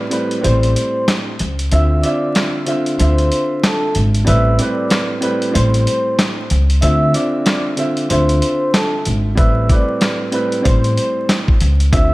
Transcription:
0.10 0.39 A2 medium
0.10 0.40 G3 medium
0.10 0.41 C4 medium
0.10 0.42 B4 loud
0.10 closed hi-hat medium
0.31 closed hi-hat soft
0.41 0.73 A1 loud
0.41 1.32 A2 medium
0.41 1.33 G3 medium
0.41 1.33 C4 medium
0.41 0.72 C5 medium
0.41 1.33 C5 loud
0.41 0.73 C6 medium
0.41 closed hi-hat loud
0.63 closed hi-hat medium
0.76 1.05 C5 medium
0.76 1.05 C6 medium
0.76 closed hi-hat medium
1.08 snare loud
1.08 clap medium
1.08 closed hi-hat medium
1.39 1.69 C#2 medium
1.39 closed hi-hat medium
1.59 closed hi-hat medium
1.71 2.01 D2 loud
1.71 2.01 D3 medium
1.71 2.02 C4 medium
1.71 2.02 F4 medium
1.71 2.00 E5 loud
1.71 2.02 E5 loud
1.71 2.01 E6 medium
1.71 closed hi-hat medium
2.02 2.63 D3 medium
2.02 2.63 C4 medium
2.02 2.64 F4 medium
2.02 2.51 D5 medium
2.02 2.64 E5 loud
2.02 2.51 D6 medium
2.02 closed hi-hat medium
2.35 snare loud
2.35 clap medium
2.35 closed hi-hat medium
2.66 2.96 D3 loud
2.66 2.97 C4 medium
2.66 2.97 F4 medium
2.66 2.97 E5 loud
2.66 closed hi-hat medium
2.86 closed hi-hat soft
2.98 3.29 D2 loud
2.98 4.18 D3 loud
2.98 4.19 C4 medium
2.98 4.19 F4 medium
2.98 3.27 C5 medium
2.98 4.20 E5 loud
2.98 3.28 C6 medium
2.98 closed hi-hat loud
3.18 closed hi-hat soft
3.31 3.60 C5 medium
3.31 3.60 C6 medium
3.31 closed hi-hat medium
3.63 3.92 A4 medium
3.63 3.92 A5 medium
3.63 snare loud
3.63 clap medium
3.63 closed hi-hat medium
3.95 4.24 G#1 medium
3.95 closed hi-hat medium
4.14 closed hi-hat medium
4.24 4.56 A1 loud
4.24 4.56 A2 medium
4.24 4.56 G3 medium
4.24 4.56 C4 medium
4.24 4.57 B4 loud
4.24 4.56 E5 loud
4.24 4.56 E6 medium
4.24 closed hi-hat medium
4.58 5.19 A2 medium
4.58 5.19 G3 medium
4.58 5.20 C4 medium
4.58 5.20 B4 loud
4.58 5.07 D5 medium
4.58 5.07 D6 medium
4.58 closed hi-hat medium
4.90 snare loud
4.90 clap medium
4.90 closed hi-hat medium
5.21 5.50 A2 medium
5.21 5.51 G3 medium
5.21 5.51 C4 medium
5.21 5.53 B4 loud
5.21 closed hi-hat medium
5.42 closed hi-hat soft
5.52 5.84 A1 loud
5.52 6.43 A2 medium
5.52 6.43 G3 medium
5.52 6.43 C4 medium
5.52 5.83 C5 medium
5.52 6.44 C5 loud
5.52 5.83 C6 medium
5.52 closed hi-hat loud
5.74 closed hi-hat medium
5.87 6.16 C5 medium
5.87 6.16 C6 medium
5.87 closed hi-hat medium
6.19 snare loud
6.19 clap medium
6.19 closed hi-hat medium
6.50 6.80 C#2 medium
6.50 closed hi-hat medium
6.70 closed hi-hat medium
6.81 7.12 D2 loud
6.81 7.12 D3 medium
6.81 7.12 C4 medium
6.81 7.13 F4 medium
6.81 7.10 E5 loud
6.81 7.13 E5 loud
6.81 7.11 E6 medium
6.81 closed hi-hat medium
7.14 7.74 D3 loud
7.14 7.74 C4 medium
7.14 7.74 F4 medium
7.14 7.62 D5 medium
7.14 7.75 E5 loud
7.14 7.63 D6 medium
7.14 closed hi-hat medium
7.46 snare loud
7.46 clap medium
7.46 closed hi-hat medium
7.76 8.07 D3 loud
7.76 8.07 C4 medium
7.76 8.08 F4 medium
7.76 8.08 E5 loud
7.76 closed hi-hat medium
7.97 closed hi-hat soft
8.09 8.39 D2 loud
8.09 9.29 D3 loud
8.09 9.30 C4 medium
8.09 9.30 F4 medium
8.09 8.38 C5 medium
8.09 9.30 E5 loud
8.09 8.39 C6 medium
8.09 closed hi-hat loud
8.29 closed hi-hat medium
8.41 8.70 C5 medium
8.41 8.70 C6 medium
8.41 closed hi-hat medium
8.74 9.02 A4 medium
8.74 9.03 A5 medium
8.74 snare loud
8.74 clap loud
8.74 closed hi-hat medium
9.05 9.35 G#1 medium
9.05 closed hi-hat medium
9.35 9.67 A1 loud
9.35 9.66 A2 medium
9.35 9.67 G3 medium
9.35 9.67 C4 medium
9.35 9.67 B4 loud
9.35 9.66 E5 loud
9.35 9.67 E6 medium
9.35 kick loud
9.35 closed hi-hat medium
9.69 10.29 A2 medium
9.69 10.30 G3 medium
9.69 10.30 C4 medium
9.69 10.31 B4 loud
9.69 10.17 D5 medium
9.69 10.18 D6 medium
9.69 kick medium
9.69 closed hi-hat medium
10.01 snare loud
10.01 clap medium
10.01 closed hi-hat medium
10.31 10.61 A2 medium
10.31 10.61 G3 medium
10.31 10.62 C4 medium
10.31 10.63 B4 loud
10.31 closed hi-hat medium
10.52 closed hi-hat soft
10.62 10.95 A1 loud
10.62 11.53 A2 medium
10.62 11.54 G3 medium
10.62 11.54 C4 medium
10.62 10.93 C5 medium
10.62 11.54 C5 loud
10.62 10.94 C6 medium
10.62 kick medium
10.62 closed hi-hat loud
10.84 closed hi-hat medium
10.97 11.26 C5 medium
10.97 11.26 C6 medium
10.97 closed hi-hat medium
11.29 snare loud
11.29 clap medium
11.29 closed hi-hat medium
11.48 kick medium
11.61 11.90 C#2 medium
11.61 closed hi-hat medium
11.80 closed hi-hat medium
11.92 12.13 D2 loud
11.92 12.13 D3 loud
11.92 12.13 C4 medium
11.92 12.13 F4 medium
11.92 12.13 E5 loud
11.92 12.13 E6 medium
11.92 kick loud
11.92 closed hi-hat medium

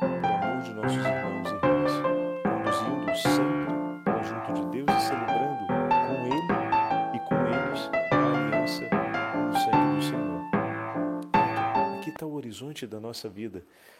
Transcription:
0.00 0.36 F1 medium
0.00 0.36 F2 medium
0.00 0.15 A5 loud
0.24 0.42 G5 loud
0.42 0.64 F3 soft
0.42 0.65 A3 soft
0.42 0.65 C4 medium
0.42 0.92 F5 medium
0.83 1.17 C2 medium
0.83 1.17 C3 medium
1.05 1.37 E5 loud
1.23 1.45 F3 medium
1.23 1.46 A3 soft
1.23 1.46 C4 medium
1.45 1.64 D5 medium
1.63 1.98 D2 medium
1.63 1.98 D3 medium
1.63 1.85 C5 loud
1.85 2.04 D5 medium
2.04 2.27 F3 medium
2.04 2.27 A3 soft
2.04 2.27 D4 medium
2.04 2.64 C5 medium
2.45 2.79 A1 medium
2.45 2.79 A2 medium
2.67 3.05 D5 loud
2.85 3.07 F3 soft
2.85 3.08 A3 medium
2.85 3.08 D4 medium
3.08 3.26 E5 loud
3.25 3.60 D2 loud
3.25 3.60 D3 medium
3.25 4.43 F5 loud
3.67 3.89 F3 medium
3.67 3.89 A3 medium
3.67 3.89 D4 medium
4.07 4.41 A1 medium
4.07 4.41 A2 medium
4.48 4.70 F3 medium
4.48 4.70 A3 medium
4.48 4.70 D4 medium
4.88 5.22 A1 medium
4.88 5.22 A2 loud
4.88 5.10 G5 loud
5.11 5.29 F5 medium
5.28 5.50 E3 soft
5.28 5.51 A3 soft
5.28 5.51 C#4 medium
5.28 5.88 G5 loud
5.69 6.03 E1 medium
5.69 6.03 E2 medium
5.91 6.23 A5 loud
6.10 6.32 E3 soft
6.10 6.32 A3 medium
6.10 6.32 C#4 medium
6.31 6.64 A#5 loud
6.49 6.84 A1 medium
6.49 6.84 A2 medium
6.72 6.90 A5 loud
6.90 7.13 E3 medium
6.90 7.13 A3 medium
6.90 7.13 C#4 medium
6.90 7.40 G5 loud
7.31 7.65 E1 loud
7.31 7.65 E2 medium
7.53 7.85 F5 loud
7.71 7.93 E3 medium
7.71 7.94 A3 medium
7.71 7.94 C#4 medium
7.93 8.12 E5 loud
8.12 8.46 D2 medium
8.12 8.46 D3 medium
8.12 8.33 D5 loud
8.34 8.52 F5 loud
8.52 8.75 F3 medium
8.52 8.75 A3 medium
8.52 8.75 D4 medium
8.52 9.02 E5 loud
8.92 9.26 A1 loud
8.92 9.27 A2 medium
9.14 9.52 F5 loud
9.33 9.55 F3 medium
9.33 9.55 A3 medium
9.33 9.56 D4 medium
9.55 9.73 G5 loud
9.73 10.07 D2 medium
9.73 10.07 D3 loud
9.73 10.90 A5 loud
10.13 10.35 F3 medium
10.13 10.36 A3 medium
10.13 10.36 D4 medium
10.53 10.88 A1 medium
10.53 10.88 A2 medium
10.94 11.16 F3 medium
10.94 11.17 A3 medium
10.94 11.17 D4 medium
11.34 11.69 A1 medium
11.34 11.69 A2 loud
11.34 11.56 A5 loud
11.57 11.75 G5 loud
11.75 11.97 G3 medium
11.75 11.97 A3 medium
11.75 11.98 C#4 medium
11.75 12.16 A5 loud

